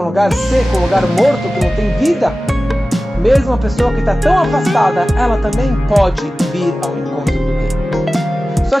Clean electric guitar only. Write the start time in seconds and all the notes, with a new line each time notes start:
0.32 C5
1.19 F5
1.55 F5
1.62 D#5
2.49 C#5
3.80 A#4
4.23 G#4
4.67 G#4
7.28 C5
8.07 E5
8.16 F5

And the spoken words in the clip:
um lugar seco, um lugar morto, que não tem vida, mesmo a pessoa que está tão afastada, ela também pode vir ao encontro do rei. Só